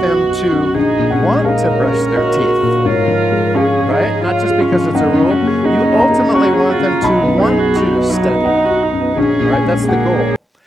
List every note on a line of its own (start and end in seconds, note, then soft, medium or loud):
0.00 0.72 B1 soft
0.00 0.51 F#2 soft
0.00 0.78 B3 soft
0.00 0.29 F#4 soft
0.00 0.75 F#4 medium
0.00 0.06 B4 medium
0.00 0.71 D#5 medium
0.06 0.77 F#4 soft
0.06 0.43 B4 soft
0.29 0.66 F#4 soft
0.51 0.75 F#2 soft
0.75 2.81 A#1 soft
0.75 1.13 D#4 medium
0.75 1.47 G#4 soft
0.99 1.36 A#2 soft
1.10 1.49 C#4 soft
1.10 1.43 F#5 medium
1.22 1.60 G#3 soft
1.45 1.84 D#4 soft
1.45 1.83 G#4 soft
1.45 2.85 A#4 soft
1.45 2.11 F5 medium
1.69 2.07 C#5 soft
1.82 2.17 C#4 soft
1.92 2.30 G#4 soft
2.16 2.87 F#4 medium
2.16 2.53 C#5 soft
2.16 2.82 D#5 medium
2.39 2.76 G#4 soft
2.63 2.86 A#2 soft
2.85 4.91 G#2 soft
2.85 3.56 F4 medium
2.85 3.58 A#4 soft
2.85 3.52 C#5 medium
3.08 3.46 F3 soft
3.32 3.70 G#3 soft
3.54 3.91 C#4 medium
3.54 3.93 G#4 soft
3.54 3.90 G#4 soft
3.54 4.91 F5 medium
3.79 4.17 C#5 soft
3.89 4.23 D#4 soft
3.89 4.25 G#4 medium
4.03 4.40 G#4 soft
4.24 4.62 F4 medium
4.24 4.94 F4 soft
4.24 4.63 C#5 soft
4.50 4.86 G#4 soft
4.60 4.96 C#4 medium
4.72 4.95 F3 soft
4.95 7.00 F#2 medium
4.95 5.15 A#3 soft
4.95 5.32 D#4 medium
4.95 5.95 F#5 medium
5.13 5.32 C#4 soft
5.17 5.55 C#3 soft
5.30 5.65 C#4 medium
5.30 5.49 F#4 soft
5.42 5.79 A#3 soft
5.47 5.67 G#4 soft
5.63 6.34 D#4 medium
5.63 5.84 F#4 soft
5.63 6.01 G#4 soft
5.82 6.02 C#4 medium
5.87 6.25 C#5 soft
6.00 6.20 A#3 soft
6.00 6.32 A#5 medium
6.10 6.48 G#4 soft
6.18 6.37 C#4 soft
6.33 6.71 C#4 medium
6.33 6.54 F#4 soft
6.33 6.71 C#5 soft
6.33 7.00 C#6 medium
6.53 6.71 G#4 soft
6.53 6.94 G#4 soft
6.69 7.06 F4 medium
6.69 6.89 F#4 soft
6.79 7.03 C#3 soft
6.87 7.05 C#4 soft
7.02 9.12 B1 medium
7.02 7.25 F#3 medium
7.02 7.42 D#4 medium
7.02 8.42 B5 medium
7.23 7.65 F#2 soft
7.23 7.42 B3 soft
7.41 7.60 D#4 medium
7.41 7.77 G#4 medium
7.50 7.88 B3 soft
7.58 7.78 F#4 soft
7.75 7.96 D#4 soft
7.75 8.13 F#4 soft
7.75 8.12 F#4 medium
7.94 8.14 B3 soft
7.94 8.36 D#5 soft
8.11 8.31 F#3 soft
8.11 9.18 D#4 medium
8.22 8.60 F#4 soft
8.30 8.48 B3 soft
8.45 8.67 D#4 soft
8.45 8.84 D#5 soft
8.45 9.12 F#5 medium
8.65 8.84 F#4 soft
8.69 9.07 F#4 soft
8.83 9.03 D#4 soft
8.92 9.16 F#2 soft
9.01 9.17 B3 soft
9.17 10.36 A#1 medium
9.17 9.88 C#4 medium
9.17 9.85 G#4 medium
9.40 9.78 A#2 soft
9.53 9.86 G#5 medium
9.65 10.03 G#3 soft
9.88 10.36 A#3 medium
9.88 10.27 F#4 soft
9.88 10.36 G#4 soft
9.88 10.36 F#5 medium
10.13 10.36 C#5 soft